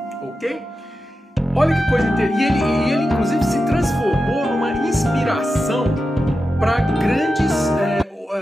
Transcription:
Already playing: analog synth lead F5
1.36 slap bass F1
1.70 analog synth lead G5
1.87 slap bass G#1
1.98 slap bass A#1, tine electric piano G#3 A#3 D#4 G4
2.31 analog synth lead G5
2.49 slap bass C2
2.59 slap bass D#2, tine electric piano D3 A#3 F4 G4, analog synth lead D#5
2.92 analog synth lead F5
3.09 slap bass D2, tine electric piano A#3 D4 F4 A#4
3.22 muted slap bass stroke
3.41 slap bass C2
3.51 tine electric piano A#3 D4 F4 G4
3.71 slap bass E1
3.83 slap bass F1, analog synth lead G#5
4.13 slap bass F1
4.43 tine electric piano A#3 D#4 G4 G#4, analog synth lead G5
4.74 muted slap bass stroke
4.94 slap bass G#1
5.04 slap bass G#1, tine electric piano C4 D4 G4 A#4, analog synth lead F5
5.24 slap bass G#2
5.37 analog synth lead D#5
5.55 slap bass G#1, tine electric piano D3 C4 G4 C5
5.85 slap bass G#1
5.96 tine electric piano C4 D4 G4 A#4
6.16 slap bass E1
6.27 slap bass F1
6.59 analog synth lead G5
6.78 slap bass G#1
6.88 slap bass A#1, tine electric piano D#4 G4 G#4 A4
6.96 tine electric piano A#4
7.20 analog synth lead G5
7.39 slap bass C2
7.49 slap bass D#2, tine electric piano D3 F4 G4 A#4, analog synth lead D#5
7.82 analog synth lead F5
8.00 slap bass D2, tine electric piano D4 F4

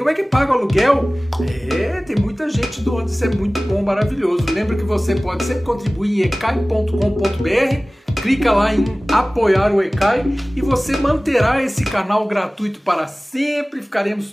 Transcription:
0.32 analog synth bass G#1, kick
0.70 analog synth bass G#1, kick
0.78 snare
0.93 analog synth bass D#2
1.01 synth stab B3 F#4 G#4
1.39 synth stab B3 F#4 G#4
1.48 kick
1.62 analog synth bass D#2
1.71 synth stab B3 F#4 G#4, snare
1.94 analog synth bass F#1
2.17 analog synth bass G#1, kick
2.54 analog synth bass G#1, kick
2.63 snare
2.77 analog synth bass D#2
2.86 synth stab B3 F#4 G#4
3.23 synth stab B3 F#4 G#4
3.32 kick
3.47 analog synth bass D#2
3.55 synth stab B3 F#4 G#4, snare
3.70 kick
3.78 analog synth bass F#1
4.02 analog synth bass G#1, kick
4.39 analog synth bass G#1, kick
4.48 snare
4.62 analog synth bass D#2
4.71 synth stab B3 F#4 G#4
5.08 synth stab B3 F#4 G#4
5.17 kick
5.31 analog synth bass D#2
5.40 synth stab B3 F#4 G#4, snare
5.63 analog synth bass F#1
5.86 analog synth bass G#1, kick
6.24 analog synth bass G#1, kick
6.32 snare
6.47 analog synth bass D#2
6.55 synth stab B3 F#4 G#4
6.93 synth stab B3 F#4 G#4
7.01 synth stab B3 F#4 G#4, kick
7.16 analog synth bass D#2, synth stab B3 F#4 G#4
7.25 snare
7.39 synth stab B3 F#4 A#4, kick
7.48 analog synth bass F#1
7.71 analog synth bass D#1, kick
8.08 analog synth bass D#1, kick
8.17 snare
8.31 analog synth bass A#1
8.40 synth stab C#4 D#4 F#4
8.77 synth stab C#4 D#4 F#4
8.86 kick
9.01 analog synth bass A#1
9.09 synth stab C#4 D#4 F#4, snare
9.32 analog synth bass C#2
9.55 analog synth bass D#1, kick
9.93 analog synth bass D#1, kick
10.01 snare
10.16 analog synth bass A#1
10.24 synth stab C#4 D#4 F#4
10.62 synth stab C#4 D#4 F#4
10.71 kick
10.85 analog synth bass A#1
10.94 synth stab C#4 D#4 F#4, snare
11.08 kick
11.17 analog synth bass C#2
11.40 analog synth bass D#1, kick
11.77 analog synth bass D#1, kick
11.86 snare

